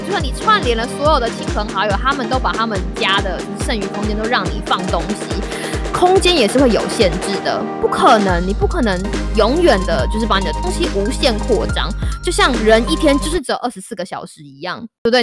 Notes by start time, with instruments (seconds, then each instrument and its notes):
Already playing: tine electric piano D3 D#3 A#3 C4 D4 D#4, supersaw synth G3 G4 C5 D5 D#5 A#5, riser
0.11 snare
0.20 kick, closed hi-hat
0.40 tine electric piano D#3 A#3 C4, snare, closed hi-hat
0.44 tine electric piano D#4
0.53 supersaw synth G3 G4 C5 D5 D#5 A#5
0.63 kick, snare, closed hi-hat
0.75 supersaw synth G3 G4 C5 D5 D#5 G5
0.84 closed hi-hat
1.05 kick, closed hi-hat
1.17 supersaw synth G3 G4 C5 D5 D#5 A#5
1.27 snare, closed hi-hat
1.32 closed hi-hat
1.38 supersaw synth G3 G4 C5 D5 D#5 A#5, closed hi-hat
1.43 tine electric piano D#3, closed hi-hat
1.48 tine electric piano G#3 A#3 G4, supersaw synth F4 D#5 G5 G#5 A#5, kick, snare, closed hi-hat
1.69 snare, closed hi-hat
1.90 kick, snare, closed hi-hat
2.11 tine electric piano D#3 G#3 A#3 G4, snare, closed hi-hat
2.23 supersaw synth F4 D#5 G5 G#5 A#5
2.31 tine electric piano D#3 G#3 A#3 G4, supersaw synth F4 D#5 G5 G#5 A#5, kick, snare, closed hi-hat
2.54 snare, closed hi-hat
2.75 kick, snare, closed hi-hat
2.96 tine electric piano D#3 G#3 A#3 G4, snare, closed hi-hat
3.03 closed hi-hat
3.09 supersaw synth F4 D#5 G5 G#5 A#5, closed hi-hat
3.13 tine electric piano D#3, closed hi-hat
3.18 tine electric piano G#3 A#3 G4, supersaw synth D#5 A#5, kick, snare, closed hi-hat, high woodblock
3.40 snare, closed hi-hat
3.61 kick, snare, closed hi-hat
3.81 tine electric piano D#3 G#3 A#3 G4, snare, closed hi-hat
3.94 supersaw synth F4 D#5 G5 G#5 A#5
4.01 tine electric piano D#3 G#3 A#3, supersaw synth F4 D#5, kick, snare, closed hi-hat
4.06 tine electric piano G4
4.24 snare, closed hi-hat, high woodblock
4.46 kick, snare, closed hi-hat
4.66 tine electric piano D#3 G#3 A#3 G4, snare, closed hi-hat
4.73 closed hi-hat
4.79 supersaw synth F4 D#5 G5 G#5 A#5, closed hi-hat
4.84 tine electric piano D#3, closed hi-hat
4.88 tine electric piano G3 A#3 G4, supersaw synth F4, kick, snare, closed hi-hat
5.00 snare
5.10 snare, closed hi-hat
5.21 snare
5.29 tine electric piano D#3 G3 A#3, supersaw synth F4 D#5 G5 A#5, kick, snare, closed hi-hat
5.33 tine electric piano G4
5.43 snare
5.52 snare, closed hi-hat
5.64 snare
5.71 tine electric piano D#3 G3 A#3 G4, supersaw synth F4 D#5 G5 A#5, kick, snare, closed hi-hat
5.85 snare
5.95 snare, closed hi-hat
6.06 snare
6.14 tine electric piano D#3 G3 A#3, supersaw synth F4 D#5 G5 A#5, kick, snare, closed hi-hat
6.18 tine electric piano G4
6.28 snare
6.37 snare, closed hi-hat
6.43 closed hi-hat
6.49 snare, closed hi-hat
6.54 tine electric piano D#3, closed hi-hat
6.58 tine electric piano G3 A#3 G4, supersaw synth F4 D#5 G5 A#5, kick, snare, closed hi-hat, high woodblock
6.70 snare
6.78 tine electric piano D#3 G3 A#3, supersaw synth F4 D#5 G5 A#5, snare, closed hi-hat
6.82 tine electric piano G4
6.92 snare
6.99 tine electric piano D#3 G3 A#3, supersaw synth F4 D#5 G5, kick, snare, closed hi-hat
7.03 tine electric piano G4
7.13 snare
7.20 tine electric piano D#3 G3 A#3 G4, supersaw synth F4 D#5 G5 A#5, snare, closed hi-hat
7.34 snare
7.42 tine electric piano D#3 G3 A#3
7.46 tine electric piano G4
7.63 tine electric piano D#3 G3 A#3
7.67 tine electric piano G4
7.84 tine electric piano D#3 G3 A#3 G4
7.98 high tom
8.06 tine electric piano D#3 G3 A#3 G4, snare
8.19 snare
8.29 sub bass G#1, supersaw synth G#3 D#4 G4 C5 A#5, synth bell F6, kick, closed hi-hat, crash, impact
8.50 closed hi-hat
8.62 kick
8.71 synth bell F6, closed hi-hat
8.83 closed hi-hat
8.92 closed hi-hat
8.96 closed hi-hat
9.00 closed hi-hat
9.04 supersaw synth G#3 D#4 G4 C5 A#5
9.14 supersaw synth G#3 D#4 G4 C5 C6, snare, closed hi-hat
9.35 closed hi-hat
9.47 supersaw synth G#3 D#4 G4 C5 A#5
9.56 closed hi-hat
9.68 synth bell C6, closed hi-hat
9.73 closed hi-hat
9.77 supersaw synth G#3 D#4 G4 C5 A#5, synth bell C6, closed hi-hat
9.81 closed hi-hat
9.85 closed hi-hat
9.99 synth bell A#5, kick, closed hi-hat, high woodblock
10.20 closed hi-hat
10.41 synth bell A#5, closed hi-hat
10.53 closed hi-hat
10.63 closed hi-hat
10.67 closed hi-hat
10.70 closed hi-hat
10.75 supersaw synth G#3 D#4 G4 C5 A#5
10.84 supersaw synth G#3 D#4 G4 C5 C6, snare, closed hi-hat
10.96 supersaw synth G#3 D#4 G4 C5 G#5
11.05 closed hi-hat, high woodblock
11.27 closed hi-hat
11.39 supersaw synth G#3 D#4 G4 C5 A#5, closed hi-hat
11.43 closed hi-hat
11.48 closed hi-hat
11.52 closed hi-hat
11.55 closed hi-hat
11.60 supersaw synth G#3 D#4 G4 C5 A#5
11.69 sub bass G1, supersaw synth G3 G4 C5 D#5 A#5, synth bell F6, kick, closed hi-hat
11.90 closed hi-hat
12.02 kick
12.12 synth bell F6, closed hi-hat
12.24 closed hi-hat
12.33 closed hi-hat
12.37 closed hi-hat
12.40 closed hi-hat
12.45 supersaw synth G3 G4 C5 D5 D#5 A#5
12.54 supersaw synth G3 G4 C5 D5 D#5 C6, snare, closed hi-hat
12.76 closed hi-hat
12.87 supersaw synth G3 G4 C5 D5 D#5 A#5, synth bell C6
12.97 closed hi-hat
13.09 synth bell C6, closed hi-hat
13.13 closed hi-hat
13.18 supersaw synth G3 G4 C5 D5 D#5 A#5, closed hi-hat
13.22 closed hi-hat
13.25 closed hi-hat